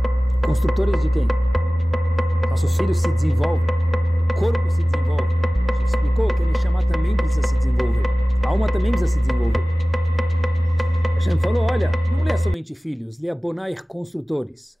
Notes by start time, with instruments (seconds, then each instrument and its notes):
Already playing: analog synth bass B1
0.04 cross-stick, cabasa
0.19 cabasa
0.30 cabasa
0.43 cross-stick, cabasa
0.55 cabasa
0.69 cross-stick, cabasa
0.80 cabasa
0.94 cross-stick, cabasa
1.05 cabasa
1.19 cabasa
1.30 cross-stick, cabasa
1.44 cabasa
1.55 analog synth bass E2, cross-stick, cabasa
1.69 cabasa
1.80 cabasa
1.94 cross-stick, cabasa
2.05 cabasa
2.18 cross-stick, cabasa
2.29 cabasa
2.43 cross-stick, cabasa
2.55 cabasa
2.68 cabasa
2.79 cross-stick, cabasa
2.93 cabasa
3.04 cross-stick, cabasa
3.19 cabasa
3.30 cabasa
3.44 cross-stick, cabasa
3.55 cabasa
3.69 cross-stick, cabasa
3.80 cabasa
3.94 cross-stick, cabasa
4.05 cabasa
4.19 cabasa
4.30 cross-stick, cabasa
4.44 cabasa
4.55 cross-stick, cabasa
4.69 cabasa
4.80 cabasa
4.94 cross-stick, cabasa
5.05 cabasa
5.19 cross-stick, cabasa
5.30 cabasa
5.44 cross-stick, cabasa
5.55 analog synth bass B1, cabasa
5.69 cross-stick, cabasa
5.80 cabasa
5.94 cross-stick, cabasa
6.05 cabasa
6.19 cabasa
6.30 cross-stick, cabasa
6.44 cabasa
6.55 cross-stick, cabasa
6.69 cabasa
6.80 cabasa
6.94 cross-stick, cabasa
7.05 cabasa
7.19 cross-stick, cabasa
7.30 cabasa
7.44 cross-stick, cabasa
7.55 cabasa
7.69 cabasa
7.79 cross-stick, cabasa
7.94 cabasa
8.05 cross-stick, cabasa
8.19 cabasa
8.30 cabasa
8.43 cross-stick, cabasa
8.55 cabasa
8.68 cross-stick, cabasa
8.80 cabasa
8.93 cross-stick, cabasa
9.05 cabasa
9.19 cabasa
9.29 cross-stick, cabasa
9.44 cabasa
9.55 analog synth bass E2, cross-stick, cabasa
9.69 cabasa
9.80 cabasa
9.94 cross-stick, cabasa
10.05 cabasa
10.19 cross-stick, cabasa
10.30 cabasa
10.44 cross-stick, cabasa
10.55 cabasa
10.69 cabasa
10.80 cross-stick, cabasa
10.94 cabasa
11.05 cross-stick, cabasa
11.19 cabasa
11.30 cabasa
11.44 cross-stick, cabasa
11.55 cabasa
11.69 cross-stick, cabasa
11.80 cabasa
11.94 cross-stick, cabasa
12.05 cabasa
12.19 cabasa
12.29 cross-stick, cabasa
12.44 cabasa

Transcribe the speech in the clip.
Construtores de quem? Nossos filhos se desenvolvem, o corpo se desenvolve. A gente explicou que a Neshama também precisa se desenvolver, a alma também precisa se desenvolver. Hashem falou, olha, não leia somente filhos, leia Bonair construtores.